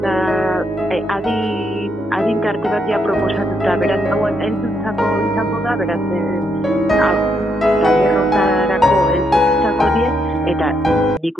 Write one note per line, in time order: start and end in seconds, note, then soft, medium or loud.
0.00 1.27 G#1 soft
0.00 1.26 G#2 soft
0.00 0.18 G#3 soft
0.00 0.05 D#4 medium
0.00 0.26 E4 medium
0.00 0.04 G#4 soft
0.00 1.26 B4 medium
0.00 0.27 C#5 medium
0.04 0.26 D#4 soft
0.04 0.26 G#4 soft
0.27 0.67 D#3 soft
0.27 0.52 G#4 medium
0.27 0.76 D#5 medium
0.53 0.75 D#4 soft
0.53 0.75 G#4 soft
0.77 1.16 G#3 soft
0.77 1.03 G#4 medium
0.77 1.25 E5 medium
1.04 1.24 D#4 soft
1.04 1.24 G#4 soft
1.24 1.48 G#2 medium
1.24 2.15 A#4 medium
1.24 2.19 F#5 medium
1.50 1.70 C#4 soft
1.50 1.70 E4 soft
1.74 2.10 G#3 soft
1.98 2.18 C#4 soft
1.98 2.18 E4 soft
2.19 2.57 E3 soft
2.19 2.63 G#4 medium
2.19 2.66 E5 medium
2.45 2.65 C#4 soft
2.45 2.66 E4 soft
2.65 3.04 G#3 soft
2.65 2.88 A#4 medium
2.65 2.89 F#5 medium
2.91 3.12 C#4 soft
2.91 3.12 E4 soft
2.91 3.13 G#4 medium
2.91 3.14 E5 medium
3.13 3.37 G#1 medium
3.13 3.37 G#2 medium
3.13 3.58 G4 medium
3.13 3.60 D#5 medium
3.38 3.58 C#4 soft
3.38 3.59 D#4 soft
3.60 3.97 G3 soft
3.60 3.82 G#4 medium
3.60 3.83 E5 medium
3.82 4.04 C#4 soft
3.82 4.04 D#4 soft
3.82 4.04 G4 medium
3.82 4.05 D#5 medium
4.05 4.43 D#3 soft
4.05 4.93 G4 medium
4.05 4.97 C#5 medium
4.29 4.49 C#4 soft
4.29 4.50 D#4 soft
4.53 4.89 G3 soft
4.75 4.95 C#4 soft
4.75 4.95 D#4 soft
4.98 5.21 G#2 medium
4.98 5.21 C#4 medium
4.98 6.63 A#4 medium
5.22 5.42 C#4 soft
5.22 5.43 D#4 soft
5.45 5.82 D#3 medium
5.69 5.89 C#4 soft
5.69 5.89 D#4 medium
5.93 6.30 G3 medium
6.18 6.37 C#4 soft
6.18 6.38 D#4 medium
6.42 6.79 D#3 medium
6.64 6.86 C#4 medium
6.64 6.86 D#4 medium
6.64 6.86 E4 medium
6.64 6.87 C#5 medium
6.89 7.12 G#1 medium
6.89 7.12 G#2 medium
6.89 7.58 G#4 medium
6.89 7.61 D#5 loud
7.16 7.36 B3 soft
7.16 7.35 D#4 medium
7.38 7.75 G#3 medium
7.61 7.83 B3 medium
7.61 7.83 D#4 medium
7.61 7.83 G#4 medium
7.61 7.84 E5 loud
7.85 8.24 D#3 medium
7.85 8.30 B4 medium
7.85 8.33 F#5 loud
8.11 8.32 B3 soft
8.11 8.32 D#4 medium
8.32 8.72 G#3 medium
8.32 8.78 B4 medium
8.32 8.81 G#5 loud
8.58 8.80 B3 medium
8.58 8.80 D#4 medium
8.82 9.06 C#2 medium
8.82 9.28 C#5 medium
8.82 9.31 A#5 loud
9.08 9.29 C#4 medium
9.08 9.29 E4 medium
9.32 9.72 G#3 medium
9.32 9.79 B4 medium
9.32 9.81 G#5 loud
9.58 9.79 C#4 medium
9.58 9.79 E4 medium
9.80 10.06 D#2 medium
9.80 10.83 A#4 medium
9.80 10.83 G5 loud
10.07 10.30 C#4 soft
10.07 10.30 D#4 medium
10.33 10.76 D#3 medium
10.60 10.84 C#4 soft
10.60 10.84 D#4 medium
10.85 11.13 G#1 medium
10.85 11.13 G#2 medium
10.85 11.17 B4 medium
10.85 11.17 G5 loud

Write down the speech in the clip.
da e, adin, adin tarte bat ja proposatuta, beraz, hau helduntzako izango da, beraz, e, hau, tailer hontarako helduk izango die, eta nik